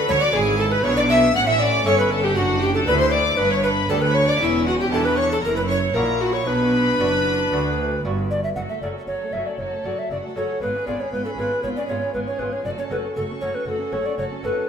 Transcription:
Already playing: D4 F#4 A4
0.09 D2 D3 A4 C#5 C#6
0.20 F#4 D5 D6
0.33 G#1 G#2 E4 G#4 G#5
0.58 A4 A5
0.72 B4 B5
0.84 B1 B2 D4 E4 B4 C#5 C#6
0.97 D5 D6
1.09 E5 E6
1.35 A1 A2 C#4 F#5 F#6
1.47 E5 E6
1.60 D5 D6
1.85 G1 G2 C#4 E4 A4 C#5 C#6
1.98 B4 B5
2.11 A4 A5
2.24 G4 G5
2.35 F#1 F#2 D4 F#4 F#5
2.61 G4 G5
2.74 A4 A5
2.86 D2 C4 D4 E4 A4 B4 B5
2.99 C5 C6
3.12 D5 D6
3.37 G1 G2 D4 B4 B5
3.50 C#5 C#6
3.63 B4 B5
3.89 D2 B3 D4 G4 A4 A5
4.02 B4 B5
4.14 C#5 C#6
4.27 D5 D6
4.40 E1 E2 C#4 E4 E5
4.66 F#4 F#5
4.79 G4 G5
4.91 E2 E3 C#4 D4 E4 G4 A4 A5
5.04 B4 B5
5.16 C#5 C#6
5.29 A4 A5
5.42 F#1 F#2 E4 A#4 A#5
5.55 B4 B5
5.68 C#5 C#6
5.94 A#1 A#2 A#3 E4 F#4 A#4 A#5
6.20 F#4 F#5
6.33 C#5 C#6
6.46 B1 B2 D4 B4 B5
6.99 F#1 F#2 B3 D4 F#4
7.51 D2 B3 D4 F#4
8.04 G1 G2 B3 D4 F#4
8.31 D5
8.44 E5
8.56 F#1 F#2 F#3 F#4 F#5
8.69 A3 A4 E5
8.82 F#1 F#2 F#3 C#4 F#4 A4 D5
8.95 A3 A4
9.07 F#1 F#2 F#3 F#4 C#5
9.21 A3 A4
9.33 F#1 F#2 F#3 C#4 F#4 A4 E5
9.46 A3 A4 D5
9.59 F#1 F#2 F#3 F#4 C#5 A5
9.73 A3 A4
9.85 F#1 F#2 F#3 C#4 F#4 A4 D5
9.98 A3 A4 E5
10.10 F#1 F#2 F#3 F#4 D5 F#5
10.24 A3 A4
10.36 F#1 F#2 F#3 C#4 F#4 A4 C#5
10.48 A3 A4
10.61 G#1 G#2 G#3 B3 F4 B4 B5
10.74 C#4 G#4
10.87 G#1 G#2 B3 C#4 F4 G#4 D5
11.00 C#4 G#4 C#5
11.12 G#1 G#2 B3 F4 B4
11.25 C#4 G#4 A4
11.38 G#1 G#2 B3 C#4 F4 G#4 B4
11.51 C#4 G#4
11.63 G#1 G#2 B3 F4 C#5
11.76 C#4 G#4 D5
11.88 G#1 G#2 B3 C#4 F4 G#4 C#5
12.02 C#4 G#4
12.14 G#1 G#2 B3 F4 B4 G#5
12.27 C#4 G#4 C#5
12.39 G#1 G#2 B3 C#4 F4 G#4 B4
12.52 C#4 G#4 C#5
12.65 F#1 F#2 A3 F#4 D5 A5
12.77 C#4 A4 C#5
12.90 F#1 F#2 A3 C#4 F#4 A4 B4
13.03 C#4 A4
13.16 F#1 F#2 A3 F#4 A4 C#6
13.29 C#4 A4
13.41 F#1 F#2 A3 C#4 F#4 A4 C#5
13.54 C#4 A4 B4
13.66 F#1 F#2 A3 F#4 A4 F#5
13.80 C#4 A4
13.92 F#1 F#2 A3 C#4 F#4 A4 C#5
14.05 C#4 A4 D5
14.18 F#1 F#2 A3 F#4 C#5 A5
14.30 C#4 A4
14.43 F#1 F#2 A3 C#4 F#4 A4 B4
14.56 C#4 A4

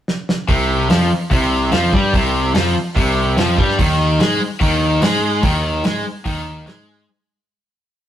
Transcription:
0.08 snare
0.29 snare
0.48 C2 C3, kick, open hi-hat
0.90 F2 F3, snare, open hi-hat
1.01 snare
1.31 C2 C3, kick, open hi-hat
1.72 F2 F3, snare, open hi-hat
1.93 G2 G3, kick
2.13 C2 C3, kick, open hi-hat
2.54 F2 F3, snare, open hi-hat
2.67 snare
2.96 C2 C3, kick, open hi-hat
3.37 F2 F3, snare, open hi-hat
3.58 G2 G3, kick
3.70 snare
3.78 D#2 D#3, kick, open hi-hat
4.19 G#2 G#3, snare, open hi-hat
4.60 D#2 D#3, kick, open hi-hat
5.01 G#2 G#3, snare, open hi-hat
5.43 D#2 D#3, kick, open hi-hat
5.84 G#2 G#3, snare, open hi-hat
6.25 D#2 D#3, kick, open hi-hat
6.66 G#2 G#3, snare, open hi-hat

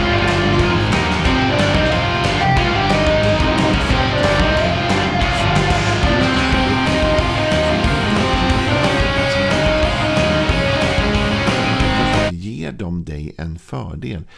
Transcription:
Already playing: F4 F5
0.08 G1 G2 D3 G3
0.27 snare, crash
0.59 G#1 G#2 D#3 G#3, kick, crash
0.92 D#2 D#3 A#3 D#4, snare, crash
1.11 snare
1.25 F1 F2 C3 F3 C4 C5, kick, crash
1.50 D4 D5
1.58 G1 G2 D3 G3, snare, crash
1.73 C2 C3 G3 C4 D#4 D#5, kick
1.91 F1 F2 C3 F3 F4 F5, crash
2.24 G1 G2 D3 G3, snare, crash
2.41 F1 F2 C3 G4 G5
2.56 C#2 C#3 G#3 C#4 F4 F5, kick, crash
2.73 G1 G2 D3 G3 G4 G5
2.89 D#4 D#5, snare, crash
3.06 G#1 G#2 D#3 G#3, kick
3.23 crash
3.39 F1 F2 C3 F3, kick
3.58 snare, crash
3.74 C#2 C#3 G#3 C#4, kick
3.89 F1 F2 C3 F3 C4 C5, kick, crash
4.13 D4 D5
4.22 G1 G2 D3 G3, snare, crash
4.39 C2 C3 G3 C4 D#4 D#5, kick
4.55 F1 F2 C3 F3 F4 F5, crash
4.88 G1 G2 D3 G3, snare, crash
5.04 F1 F2 C3
5.20 C#2 C#3 G#3 C#4, kick, crash
5.37 G1 G2 D3 G3
5.55 snare, crash
5.70 G#1 G#2 D#3 G#3, kick, crash
5.87 snare
6.02 F1 F2 C3 F3 D4 D5, kick
6.20 C4 C5, snare
6.35 C#2 C#3 G#3 C#4, snare
6.52 F1 F2 C3 F3 C4 C5, kick, open hi-hat
6.69 F1 F2 C3 F3
6.86 F1 F2 C3 F3 D#4 D#5, snare, open hi-hat
7.02 F1 F2 C3 F3, kick
7.14 D#5
7.18 F1 F2 C3 F3 F4 F5, kick, open hi-hat
7.35 F2 C3 F3 D#4 D#5
7.51 D#2 F2 C3 F3, snare, open hi-hat
7.68 F2 C3 F3 F4 F5
7.84 F1 F2 C3 F3 A#3 A#4, kick, open hi-hat
8.01 F1 F2 C3 F3 G#3 G#4
8.15 F1 F2 C3 F3, snare, open hi-hat
8.20 C4 C5
8.33 F1 F2 C3 F3, kick
8.49 F1 F2 C3 F3, kick, open hi-hat
8.66 F1 F2 C3 F3 D4 D5
8.83 A#1 F2 C3 F3 C#4 C#5, snare, open hi-hat
9.00 F1 C#3 G#3 C#4, kick
9.16 F1 C#3 G#3 C#4 C#5, open hi-hat
9.33 F1 C#3 G#3 C#4
9.48 F1 C#3 G#3 C#4 D#4 D#5, snare, open hi-hat
9.65 F1 C#3 G#3 C#4, kick
9.82 F1 C#3 G#3 C#4 F4 F5, kick, open hi-hat
9.99 C#3 G#3 C#4 D#4 D#5
10.16 D#2 C#3 G#3 C#4, snare, open hi-hat
10.32 C#3 G#3 C#4
10.49 F1 C#3 G#3 C#4 C#5, kick, open hi-hat
10.66 F1 C#3 G#3 C#4
10.76 D#4 D#5
10.81 F1 C#3 G#3 C#4 C#5, snare, open hi-hat
10.97 F1 C#3 G#3 C#4 G#4, kick
11.14 F1 C#3 G#3 C#4, kick, open hi-hat
11.30 F1 C#3 G#3 C#4 C#5
11.47 A#1 C#3 G#3 C4 C#4 C5, snare, open hi-hat
11.64 A#1 C#3 G#3 C#4
11.79 G#1 G#2 D#3 G#3 C4 C5, kick, open hi-hat
11.96 G#1 G#2 D#3 G#3
12.12 G#1 G#2 D#3 G#3 D#4 D#5, snare, open hi-hat
12.27 D#3 G#3

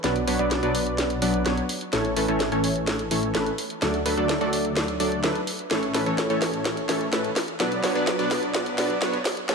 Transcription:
0.04 B1 F#3 B3 D4 B4 D5, snare, closed hi-hat
0.16 closed hi-hat
0.27 B1 F#3 B3 D4 B4 C#5, open hi-hat
0.39 B1 F#3 B3 D4 B4 D5, closed hi-hat
0.51 snare, closed hi-hat
0.63 B1 F#3 B3 D4 B4 D5, closed hi-hat
0.75 open hi-hat
0.87 closed hi-hat
0.98 snare, closed hi-hat
1.10 closed hi-hat
1.22 B1 F#3 B3 D4 B4 D5, open hi-hat
1.34 closed hi-hat
1.46 B1 F#3 B3 D4 B4 C#5, snare, closed hi-hat
1.57 closed hi-hat
1.69 open hi-hat
1.81 closed hi-hat
1.93 A1 E3 A3 C#4 A4 C#5, snare, closed hi-hat
2.05 closed hi-hat
2.17 A1 E3 A3 C#4 A4 B4, open hi-hat
2.28 A1 E3 A3 C#4 A4 C#5, closed hi-hat
2.40 snare, closed hi-hat
2.52 A1 E3 A3 C#4 A4 C#5, closed hi-hat
2.64 open hi-hat
2.76 closed hi-hat
2.87 snare, closed hi-hat
2.99 closed hi-hat
3.11 A1 E3 A3 C#4 A4 C#5, open hi-hat
3.23 closed hi-hat
3.35 A1 E3 A3 C#4 A4 B4, snare, closed hi-hat
3.46 closed hi-hat
3.58 open hi-hat
3.70 closed hi-hat
3.82 D2 F#3 A3 D4 A4 D5, snare, closed hi-hat
3.94 closed hi-hat
4.06 D2 F#3 A3 D4 A4 B4, open hi-hat
4.17 D2 F#3 A3 D4 A4 D5, closed hi-hat
4.29 snare, closed hi-hat
4.41 D2 F#3 A3 D4 A4 D5, closed hi-hat
4.53 open hi-hat
4.65 closed hi-hat
4.77 snare, closed hi-hat
4.88 closed hi-hat
5.00 D2 F#3 A3 D4 A4 D5, open hi-hat
5.12 closed hi-hat
5.24 D2 F#3 A3 D4 A4 B4, snare, closed hi-hat
5.35 closed hi-hat
5.47 open hi-hat
5.59 closed hi-hat
5.71 A1 E3 A3 C#4 A4 C#5, snare, closed hi-hat
5.83 closed hi-hat
5.94 A1 E3 A3 C#4 A4 B4, snare, open hi-hat
6.06 A1 E3 A3 C#4 A4 C#5, closed hi-hat
6.18 snare, closed hi-hat
6.30 A1 E3 A3 C#4 A4 C#5, closed hi-hat
6.42 snare, open hi-hat
6.54 closed hi-hat
6.65 snare, closed hi-hat
6.77 closed hi-hat
6.89 A1 E3 A3 C#4 A4 C#5, snare, open hi-hat
7.01 closed hi-hat
7.13 A1 E3 A3 C#4 A4 B4, snare, closed hi-hat
7.24 closed hi-hat
7.36 snare, open hi-hat
7.48 closed hi-hat
7.60 B1 F#3 B3 D4 B4 D5, snare, closed hi-hat
7.72 closed hi-hat
7.84 B1 F#3 B3 D4 B4 C#5, snare, open hi-hat
7.95 B1 F#3 B3 D4 B4 D5, closed hi-hat
8.07 snare, closed hi-hat
8.19 B1 F#3 B3 D4 B4 D5, closed hi-hat
8.31 snare, open hi-hat
8.43 closed hi-hat
8.55 snare, closed hi-hat
8.66 closed hi-hat
8.78 B1 F#3 B3 D4 B4 D5, snare, open hi-hat
8.90 closed hi-hat
9.02 B1 F#3 B3 D4 B4 C#5, snare, closed hi-hat
9.14 closed hi-hat
9.25 snare, open hi-hat
9.37 closed hi-hat
9.49 A1 E3 A3 C#4 A4 C#5, snare, closed hi-hat

